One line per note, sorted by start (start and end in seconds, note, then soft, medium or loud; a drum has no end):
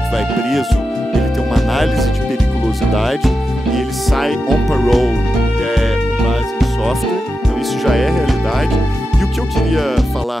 0.00 0.28 A#1 medium
0.00 0.67 A#3 medium
0.00 0.67 D4 medium
0.00 0.69 F4 medium
0.00 0.70 A4 medium
0.00 0.73 A#4 medium
0.00 0.76 F5 loud
0.00 0.70 A5 loud
0.11 0.21 G2 medium
0.11 0.21 D3 medium
0.11 closed hi-hat medium
0.29 0.42 G3 medium
0.29 0.41 A#3 medium
0.29 0.42 A#3 medium
0.29 0.41 F4 medium
0.29 0.42 F4 medium
0.29 0.41 G4 medium
0.29 open hi-hat medium
0.53 0.63 G2 medium
0.53 0.63 D3 medium
0.53 closed hi-hat medium
0.70 4.03 A#3 medium
0.70 4.04 D4 medium
0.70 4.05 E4 medium
0.70 4.05 G4 medium
0.70 4.05 G5 medium
0.70 kick loud
0.70 closed hi-hat medium
0.74 4.06 G4 medium
0.74 1.18 E5 loud
0.95 1.05 C3 medium
0.95 1.05 G3 medium
0.95 closed hi-hat medium
1.13 1.54 C2 medium
1.13 1.26 A#3 medium
1.13 1.25 A#3 medium
1.13 1.26 C4 medium
1.13 1.25 E4 medium
1.13 1.26 E4 medium
1.13 1.25 G4 loud
1.13 2.83 C5 loud
1.13 closed hi-hat medium
1.37 1.47 C3 medium
1.37 1.47 G3 medium
1.37 closed hi-hat medium
1.56 1.78 A#1 medium
1.56 kick loud
1.56 snare loud
1.56 closed hi-hat medium
1.79 1.97 A1 medium
1.79 1.89 C3 medium
1.79 1.89 G3 medium
1.79 closed hi-hat medium
1.97 2.21 G1 medium
1.97 2.09 A#3 medium
1.97 2.10 A#3 medium
1.97 2.10 C4 medium
1.97 2.09 E4 medium
1.97 2.10 E4 medium
1.97 2.09 G4 loud
1.97 closed hi-hat medium
2.21 2.31 C3 medium
2.21 2.31 G3 medium
2.21 closed hi-hat medium
2.40 2.80 C2 loud
2.40 kick loud
2.40 closed hi-hat medium
2.63 2.73 C3 medium
2.63 2.73 G3 medium
2.63 closed hi-hat medium
2.81 3.05 A#1 medium
2.81 2.93 A#3 medium
2.81 2.94 A#3 medium
2.81 2.94 C4 medium
2.81 2.93 E4 medium
2.81 2.95 E4 medium
2.81 2.94 G4 medium
2.81 closed hi-hat medium
3.06 closed hi-hat medium
3.23 4.05 C2 loud
3.23 3.61 A4 loud
3.23 kick loud
3.23 snare loud
3.23 closed hi-hat medium
3.48 3.58 C3 medium
3.48 3.57 G3 medium
3.48 closed hi-hat medium
3.61 3.70 A4 medium
3.66 3.77 A#3 medium
3.66 3.78 A#3 medium
3.66 3.78 C4 medium
3.66 3.78 E4 medium
3.66 3.78 G4 medium
3.66 4.51 G4 loud
3.66 open hi-hat medium
3.90 4.00 C3 medium
3.90 4.00 G3 medium
3.90 closed hi-hat medium
4.06 7.40 A#3 medium
4.06 7.41 D4 medium
4.06 7.42 A#4 medium
4.06 7.42 A#5 medium
4.06 kick loud
4.06 closed hi-hat medium
4.11 7.42 F4 medium
4.11 7.43 A#4 medium
4.31 4.41 G2 medium
4.31 4.41 D3 medium
4.31 closed hi-hat medium
4.50 4.91 G1 loud
4.50 4.62 G3 medium
4.50 4.62 A#3 medium
4.50 4.63 F4 medium
4.50 4.62 F4 medium
4.50 4.62 G4 loud
4.50 5.37 G4 loud
4.50 closed hi-hat medium
4.74 4.83 G2 medium
4.74 4.84 D3 medium
4.74 closed hi-hat soft
4.92 5.15 A#1 medium
4.92 kick loud
4.92 snare loud
4.92 closed hi-hat medium
5.15 5.34 G1 medium
5.15 5.25 G2 medium
5.15 5.25 D3 medium
5.15 closed hi-hat medium
5.34 5.57 A1 medium
5.34 5.47 G3 medium
5.34 5.46 A#3 medium
5.34 5.47 A#3 medium
5.34 5.46 F4 medium
5.34 5.47 F4 medium
5.34 5.46 G4 loud
5.34 6.44 A#4 loud
5.34 closed hi-hat medium
5.58 5.68 G2 medium
5.58 5.68 D3 medium
5.58 closed hi-hat medium
5.77 6.17 G1 loud
5.77 kick loud
5.77 closed hi-hat medium
6.00 6.10 G2 medium
6.00 6.10 D3 medium
6.00 closed hi-hat medium
6.19 6.41 A1 medium
6.19 6.31 G3 medium
6.19 6.30 A#3 medium
6.19 6.31 A#3 medium
6.19 6.31 F4 medium
6.19 6.30 F4 medium
6.19 6.31 G4 medium
6.19 closed hi-hat medium
6.42 7.03 G4 loud
6.42 closed hi-hat medium
6.60 7.01 A#1 medium
6.60 kick loud
6.60 snare loud
6.60 closed hi-hat medium
6.84 6.94 G2 medium
6.84 6.94 D3 medium
6.84 closed hi-hat medium
7.03 7.15 G3 medium
7.03 7.14 A#3 medium
7.03 7.15 A#3 medium
7.03 7.15 F4 medium
7.03 7.16 F4 medium
7.03 7.15 G4 medium
7.03 7.30 A4 loud
7.03 open hi-hat medium
7.26 7.36 G2 medium
7.26 7.37 D3 medium
7.26 9.99 G4 loud
7.26 closed hi-hat medium
7.42 9.50 A#3 medium
7.42 9.51 D4 medium
7.42 9.52 E4 medium
7.42 9.94 A4 medium
7.42 9.94 A5 medium
7.42 kick loud
7.42 closed hi-hat medium
7.48 9.53 A4 medium
7.68 7.79 C3 medium
7.68 7.78 G3 medium
7.68 closed hi-hat soft
7.87 8.28 C2 loud
7.87 7.99 A3 medium
7.87 7.98 A#3 medium
7.87 7.99 A#3 medium
7.87 7.99 D4 medium
7.87 7.99 E4 loud
7.87 8.00 E4 medium
7.87 7.99 A4 loud
7.87 closed hi-hat medium
8.10 8.20 C3 medium
8.10 8.20 G3 medium
8.10 closed hi-hat medium
8.28 8.52 A#1 medium
8.28 kick loud
8.28 snare loud
8.28 closed hi-hat medium
8.52 8.71 A1 medium
8.52 8.63 C3 medium
8.52 8.62 G3 medium
8.52 closed hi-hat medium
8.70 8.94 G1 loud
8.70 8.84 A3 medium
8.70 8.82 A#3 medium
8.70 8.84 A#3 medium
8.70 8.84 D4 medium
8.70 8.83 E4 loud
8.70 8.84 E4 medium
8.70 8.83 A4 loud
8.70 closed hi-hat medium
8.94 9.05 C3 medium
8.94 9.05 G3 medium
8.94 closed hi-hat medium
9.13 9.54 C2 loud
9.13 kick loud
9.13 closed hi-hat medium
9.37 9.47 C3 medium
9.37 9.47 G3 medium
9.37 closed hi-hat medium
9.55 9.79 A#1 medium
9.55 9.68 A3 medium
9.55 10.24 A#3 medium
9.55 9.67 A#3 medium
9.55 9.68 A#3 medium
9.55 10.24 D4 medium
9.55 9.68 D4 medium
9.55 9.67 E4 medium
9.55 9.68 E4 medium
9.55 10.24 E4 medium
9.55 10.24 G4 medium
9.55 9.67 A4 medium
9.55 closed hi-hat medium
9.79 closed hi-hat medium
9.97 10.24 C2 medium
9.97 10.24 G4 medium
9.97 10.24 G5 medium
9.97 kick loud
9.97 snare loud
9.97 closed hi-hat medium